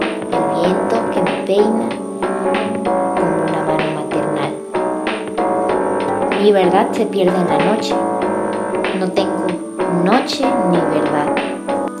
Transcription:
Already playing: tine electric piano B2 F#3 G#3 D#4
0.02 snare, closed hi-hat
0.22 kick
0.32 grand piano A1, tine electric piano B2 F#3 G#3 D#4, closed hi-hat
0.64 grand piano G#1, tine electric piano B2 F#3 G#3 C#4, kick, closed hi-hat
0.95 closed hi-hat
1.15 grand piano F#1, tine electric piano B2 F#3 G#3 C#4, kick
1.26 snare, closed hi-hat
1.57 grand piano G#1, tine electric piano B2 F#3 G#3 C#4, closed hi-hat
1.91 kick, closed hi-hat
2.22 grand piano B1, kick, closed hi-hat
2.44 tine electric piano B2 F#3 G#3 C#4
2.54 snare, closed hi-hat
2.75 kick
2.85 grand piano A1, kick, closed hi-hat
3.16 grand piano G#1, tine electric piano B2 F#3 G#3 D#4, kick, closed hi-hat
3.48 closed hi-hat
3.67 grand piano F#1, tine electric piano B2 F#3 G#3 D#4, kick
3.79 snare, closed hi-hat
4.11 grand piano G#1, kick, closed hi-hat
4.43 kick, closed hi-hat
4.73 grand piano B1, tine electric piano B2 F#3 G#3 D#4, kick, closed hi-hat
5.07 snare, closed hi-hat
5.27 kick
5.38 grand piano A1, tine electric piano B2 F#3 G#3 D#4, closed hi-hat
5.69 grand piano G#1, tine electric piano B2 F#3 G#3 C#4, kick, closed hi-hat
6.00 closed hi-hat
6.20 grand piano F#1, tine electric piano B2 F#3 G#3 C#4, kick
6.32 snare, closed hi-hat
6.62 grand piano G#1, tine electric piano B2 F#3 G#3 C#4, kick, closed hi-hat
6.96 kick, closed hi-hat
7.27 grand piano B1, kick, closed hi-hat
7.49 tine electric piano B2 F#3 G#3 C#4
7.60 snare, closed hi-hat
7.79 kick, closed hi-hat
7.90 grand piano A1, kick, closed hi-hat
8.21 grand piano G#1, tine electric piano B2 F#3 G#3 D#4, kick, closed hi-hat
8.53 closed hi-hat
8.72 grand piano F#1, tine electric piano B2 F#3 G#3 D#4, kick
8.84 snare, closed hi-hat
9.16 grand piano G#1, kick, closed hi-hat
9.48 kick, closed hi-hat
9.78 grand piano B1, tine electric piano B2 F#3 G#3 D#4, kick, closed hi-hat
10.12 snare, closed hi-hat
10.33 kick
10.43 grand piano A1, tine electric piano B2 F#3 G#3 D#4, closed hi-hat
10.74 grand piano G#1, tine electric piano B2 F#3 G#3 C#4, kick, closed hi-hat
11.06 closed hi-hat
11.26 grand piano F#1, tine electric piano B2 F#3 G#3 C#4, kick
11.37 snare, closed hi-hat
11.67 grand piano G#1, tine electric piano B2 F#3 G#3 C#4, closed hi-hat

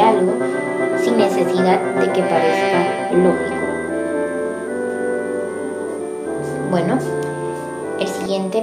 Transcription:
0.00 bassoon C3, french horn C4, oboe C4, clarinet G4, flute E5
0.14 bassoon C3, oboe G4
0.27 bassoon C3, french horn B3, oboe E4
0.39 bassoon C3, oboe C4, french horn C4
0.52 bassoon C3, french horn D4, oboe G4
0.66 bassoon C3, oboe E4
0.79 bassoon C3, oboe C4, french horn E4
0.92 bassoon C3, oboe G4
1.06 bassoon C3, french horn D4, oboe E4
1.18 bassoon C3, oboe C4
1.30 bassoon C3, french horn C4, oboe G4
1.44 bassoon C3, oboe E4
1.56 bassoon C3, french horn G3, oboe F4, clarinet A4, flute F5
1.70 bassoon C3, oboe B4
1.83 bassoon C3, clarinet G4, oboe G4
1.96 bassoon C3, oboe F4
2.09 bassoon C3, clarinet F4, oboe B4
2.21 bassoon C3, oboe G4
2.35 bassoon C3, clarinet E4, oboe E4, flute E5
2.47 bassoon C3, oboe C5
2.60 bassoon C3, clarinet G4, oboe G4
2.73 bassoon C3, oboe E4
2.86 bassoon C3, clarinet A4, oboe C5
2.98 bassoon C3, oboe G4
3.11 bassoon E2, french horn C4, clarinet G4, oboe C5, flute E5
3.37 french horn B3
3.51 french horn C4
3.63 french horn D4
3.88 bassoon F2, french horn E4, clarinet A4, oboe C5, flute D5
4.14 french horn D4
4.28 french horn C4
4.41 french horn A3
4.67 bassoon G2, french horn B3, clarinet B4, oboe B4, flute D5
5.46 clarinet C5
5.60 french horn C4
5.72 french horn D4, clarinet B4
5.87 french horn E4, clarinet C5
6.00 french horn F4, clarinet D5
6.13 french horn D4
6.25 bassoon E2, french horn E4, clarinet G4, oboe C5, flute G5
6.52 french horn C4
6.66 french horn D4
6.78 french horn E4
7.04 bassoon F2, french horn F4, clarinet A4, oboe C5, flute A5
7.56 french horn D4
7.82 bassoon G2, french horn E4, clarinet B4, oboe B4, flute G5
8.07 french horn D4
8.21 french horn E4

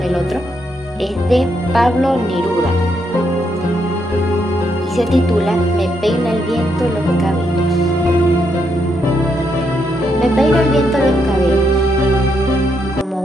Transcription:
Already playing: synth drone C#2, violin section D#5, grand piano D#6
0.18 double bass section C#2, cello section C#3, viola section C#4
0.44 cello section C#3, viola section C#4 E4
1.15 analog synth bass F2, synth drone F2, double bass section F2, french horn section F3 C4, cello section F3, viola section F4, violin section C5 F5 C6
1.66 analog synth bass F2, violin section C5
2.15 double bass section F2, analog synth bass F3, cello section A#3, viola section A#4, violin section C5 A#5 F6
2.65 analog synth bass F2, violin section C5
3.13 double bass section F2, french horn section F3 C4, analog synth bass F3, cello section G#3, viola section G#4, violin section C5 G#5, grand piano C5 C6
3.62 analog synth bass F3, violin section C5
4.10 analog synth bass F2, double bass section F2, violin section C5
4.61 analog synth bass F3, violin section C5
5.07 analog synth bass F2, synth drone F2, double bass section F2, french horn section F3 C4, cello section F3, viola section F4, violin section C5
5.11 violin section F5
5.59 analog synth bass F2, violin section C5
6.08 double bass section F2, cello section D#3, analog synth bass F3, viola section D#4, violin section C5 D#5
6.57 analog synth bass F2, violin section C5
7.04 double bass section F2, analog synth bass F3, french horn section F3 C4, cello section F3, viola section F4, violin section C5 F5, grand piano C6
7.09 grand piano C5
7.55 analog synth bass F3, violin section C5
8.05 analog synth bass F2, double bass section F2, violin section C5, grand piano D#7
8.54 analog synth bass F3, violin section C5
9.02 double bass section C2, synth drone C2, analog synth bass C3, timpani C3, french horn section E3 D4, cello section E3, viola section E4, violin section D5 E5 E6 G6
9.52 analog synth bass C3, violin section D5
10.01 double bass section C2, cello section A3, analog synth bass C4, viola section A4, violin section D5 A5
10.51 analog synth bass C3, violin section D5, grand piano F#6
10.98 double bass section C2, french horn section E3 D4, cello section G3, analog synth bass C4, viola section G4, violin section D5 G5
11.49 analog synth bass C4, violin section D5
11.98 double bass section C2, analog synth bass C3, violin section D5
12.48 analog synth bass C4, violin section D5
12.96 synth drone C2, double bass section C2, analog synth bass C3, french horn section E3 D4, cello section E3, viola section E4

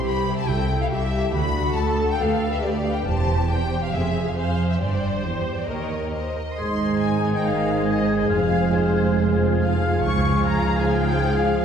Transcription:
Already playing: violin section E4 C5, viola section G4
0.05 cello section C2, violin section B5
0.28 violin section E4 C5
0.38 violin section A5
0.48 double bass section C2, cello section C2, violin section E4 A4 G5, viola section E4
0.69 violin section E4 A4
0.81 violin section F5
0.91 cello section C2, viola section G4, violin section E5
1.12 violin section E4 A4
1.34 cello section D2, double bass section D2, viola section F#4, violin section B5
1.55 violin section F#4 A4
1.76 cello section D2, viola section A4, violin section A5
1.98 violin section F#4 A4
2.11 violin section G5
2.19 cello section D2, double bass section D2, violin section G4 B4 F5, viola section A4
2.43 violin section G4 B4
2.54 violin section E5
2.62 cello section D2, viola section G4, violin section D5
2.85 violin section G4 B4 F5
2.96 violin section G5
3.05 double bass section E1, cello section E2, violin section G4 C5 A5
3.49 violin section G4 C5 G5
3.83 violin section F5
3.93 double bass section F1, cello section F2, violin section G#4 C5 E5, viola section G#4
4.27 violin section F5
4.35 violin section G#4 C5 F5, viola section C5
4.70 violin section E5
4.80 double bass section G1, cello section G2, violin section G4 C5 D5, viola section C5
5.24 cello section E2, violin section G4 C5
5.58 violin section D5
5.68 double bass section D#2, cello section D#2, violin section G4 C#5 D#5, viola section A#4
6.12 violin section C5 D#5
6.36 violin section A#4
6.58 double bass section G#1, trombone section G#2 D#3, cello section G#2, french horn section G#3 G#4, viola section G#3 D#4, clarinet G#4, violin section G#4 C5 C6, oboe D#5, flute section G#6
7.00 violin section G#5
7.34 violin section G5
7.45 violin section F5
7.88 violin section D#5
8.20 violin section D#5
8.30 double bass section F1, cello section F2, trombone section F3, viola section F4, oboe F5, violin section F5
8.74 violin section C5
9.61 violin section F5
10.04 double bass section C#2, cello section C#2, trombone section G#2, viola section F3, french horn section G#3 G#4, violin section G#4 F5 C#6, clarinet G#4, flute section G#6
10.48 violin section A#5
10.81 violin section G#5
10.93 violin section G5
11.33 violin section F5

